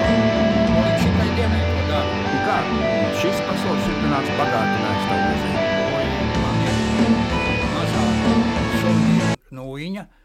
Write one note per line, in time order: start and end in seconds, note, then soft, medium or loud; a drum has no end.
0.00 0.25 D1 loud
0.00 0.18 D2 loud
0.00 0.18 A2 loud
0.00 0.17 D3 loud
0.00 0.96 E4 medium
0.00 0.96 E5 loud
0.04 kick loud
0.04 snare medium
0.18 0.32 D2 medium
0.18 0.34 A2 medium
0.18 0.33 D3 loud
0.34 0.45 D1 loud
0.34 0.50 D2 medium
0.34 0.49 A2 loud
0.34 0.49 D3 loud
0.34 high tom medium
0.50 0.61 D1 medium
0.50 0.64 D2 medium
0.50 0.65 A2 medium
0.50 0.65 D3 medium
0.50 high tom medium
0.65 0.78 D1 loud
0.65 0.81 D2 medium
0.65 0.80 A2 loud
0.65 0.80 D3 loud
0.65 kick loud
0.65 mid tom medium
0.81 0.93 A1 medium
0.81 0.96 D2 medium
0.81 0.96 A2 medium
0.81 0.96 D3 loud
0.97 1.19 D1 medium
0.97 1.13 D2 loud
0.97 1.12 A2 loud
0.97 1.12 D3 loud
0.97 floor tom loud
1.13 1.27 D2 medium
1.13 1.28 A2 medium
1.13 1.27 D3 loud
1.13 floor tom medium
1.27 1.39 G1 medium
1.27 1.78 G2 medium
1.27 1.75 D3 loud
1.27 1.77 G3 medium
1.27 1.76 B3 medium
1.27 1.76 D4 medium
1.27 1.75 G4 loud
1.46 1.55 D2 medium
1.61 1.71 G1 medium
1.61 1.91 D4 medium
1.61 1.91 D5 medium
1.76 1.87 G1 medium
1.76 2.53 G2 medium
1.76 2.53 D3 medium
1.76 2.55 G3 medium
1.76 2.55 B3 medium
1.76 2.56 D4 medium
1.76 2.56 G4 medium
1.93 2.03 G1 medium
1.93 2.23 F#4 medium
1.93 2.26 F#5 medium
2.09 2.19 G1 medium
2.23 2.34 G1 medium
2.23 2.53 G2 medium
2.23 2.54 D3 medium
2.23 2.56 G3 medium
2.23 2.54 G4 medium
2.23 2.57 G5 medium
2.40 2.50 G1 medium
2.54 2.65 G1 loud
2.54 3.04 G2 loud
2.54 3.02 D3 medium
2.54 3.03 G3 loud
2.54 3.03 B3 medium
2.54 3.03 D4 loud
2.54 2.78 F#4 medium
2.54 3.02 G4 loud
2.54 2.80 F#5 medium
2.71 2.81 D2 medium
2.81 3.03 E4 medium
2.81 3.05 E5 medium
2.87 2.97 G1 medium
3.02 3.12 G1 medium
3.02 3.80 G2 medium
3.02 3.79 D3 medium
3.02 3.81 G3 medium
3.02 3.82 B3 medium
3.02 3.82 D4 medium
3.02 3.48 D4 medium
3.02 3.82 G4 medium
3.02 3.47 D5 medium
3.18 3.28 G1 medium
3.34 3.44 G1 medium
3.49 3.60 G1 medium
3.49 3.80 G2 medium
3.49 3.81 D3 medium
3.49 3.82 G3 medium
3.66 3.76 G1 medium
3.80 3.91 G1 medium
3.80 4.28 G2 medium
3.80 4.28 D3 medium
3.80 4.28 G3 medium
3.80 4.29 B3 loud
3.80 4.28 D4 medium
3.80 4.27 G4 medium
3.97 4.07 D2 medium
4.12 4.23 G1 medium
4.12 4.44 F#4 medium
4.12 4.43 F#5 medium
4.28 4.38 G1 medium
4.28 5.06 G2 medium
4.28 5.07 D3 medium
4.28 5.07 G3 medium
4.28 5.07 B3 medium
4.28 5.09 D4 medium
4.28 5.07 G4 medium
4.44 4.54 G1 loud
4.44 4.75 G4 medium
4.44 4.77 G5 loud
4.60 4.70 G1 medium
4.75 4.85 G1 medium
4.75 5.06 G2 medium
4.75 5.07 D3 medium
4.75 5.08 G3 medium
4.75 5.07 A4 medium
4.75 5.08 A5 loud
4.91 5.01 G1 medium
5.07 5.17 G1 loud
5.07 5.54 G2 medium
5.07 5.55 D3 loud
5.07 5.55 G3 medium
5.07 5.54 B3 loud
5.07 5.55 D4 medium
5.07 5.53 G4 loud
5.07 5.32 G4 medium
5.07 5.30 G5 loud
5.23 5.33 D2 medium
5.31 5.55 F#4 medium
5.31 5.55 F#5 medium
5.39 5.49 G1 medium
5.55 5.65 G1 medium
5.55 6.17 G2 medium
5.55 6.17 D3 medium
5.55 6.18 G3 medium
5.55 6.18 B3 medium
5.55 8.72 D4 medium
5.55 6.00 E4 medium
5.55 6.17 G4 medium
5.55 5.99 E5 medium
5.71 5.81 G1 medium
5.86 5.96 G1 medium
6.01 6.12 C#2 medium
6.01 6.17 G2 medium
6.01 6.18 D3 medium
6.01 6.18 G3 medium
6.18 6.28 D1 medium
6.18 6.64 D2 medium
6.18 6.64 A2 medium
6.18 6.66 D3 medium
6.18 6.66 A3 loud
6.18 6.66 F#4 medium
6.35 6.45 D1 medium
6.35 kick loud
6.35 open hi-hat medium
6.50 6.60 A1 medium
6.65 6.76 D1 medium
6.65 7.43 D2 medium
6.65 7.44 A2 medium
6.65 7.44 D3 medium
6.65 7.46 A3 medium
6.65 7.45 F#4 medium
6.65 6.96 F#4 medium
6.65 6.99 F#5 medium
6.65 open hi-hat medium
6.82 6.92 D1 medium
6.98 7.08 D1 medium
6.98 7.28 A4 medium
6.98 7.29 A5 loud
6.98 snare loud
6.98 open hi-hat medium
7.13 7.23 D1 medium
7.13 7.43 D2 medium
7.13 7.44 A2 medium
7.13 7.44 D3 medium
7.30 7.39 D1 medium
7.30 7.60 B4 medium
7.30 7.60 B5 medium
7.30 kick medium
7.30 open hi-hat medium
7.45 7.55 D1 medium
7.45 7.91 D2 medium
7.45 7.92 A2 medium
7.45 7.92 D3 medium
7.45 7.94 A3 loud
7.45 7.92 F#4 medium
7.45 kick medium
7.61 7.71 D1 loud
7.61 kick medium
7.61 open hi-hat medium
7.77 7.87 A1 medium
7.92 8.03 D1 medium
7.92 8.69 D2 medium
7.92 8.68 A2 medium
7.92 8.70 D3 medium
7.92 8.71 A3 medium
7.92 8.23 F#4 medium
7.92 8.71 F#4 medium
7.92 8.26 F#5 medium
7.92 open hi-hat medium
8.08 8.18 D1 medium
8.24 8.34 D1 loud
8.24 8.55 A4 medium
8.24 8.57 A5 loud
8.24 snare loud
8.24 open hi-hat medium
8.39 8.50 D1 medium
8.39 8.70 D2 medium
8.39 8.69 A2 medium
8.39 8.70 D3 medium
8.56 8.66 D1 loud
8.56 8.86 C#5 medium
8.56 8.86 C#6 medium
8.56 kick medium
8.56 open hi-hat medium
8.70 8.82 A1 loud
8.70 9.16 A2 medium
8.70 9.17 E3 loud
8.70 9.18 A3 medium
8.70 9.18 C#4 loud
8.70 9.18 E4 loud
8.70 9.18 A4 medium
8.70 kick medium
8.87 8.96 A1 loud
8.87 open hi-hat medium
9.02 9.12 E2 loud
9.17 9.28 A1 loud
9.17 9.35 A2 medium
9.17 9.35 E3 medium
9.17 9.35 A3 medium
9.17 9.35 C#4 medium
9.17 9.35 E4 medium
9.17 9.35 A4 medium
9.17 9.35 C#5 loud
9.17 open hi-hat medium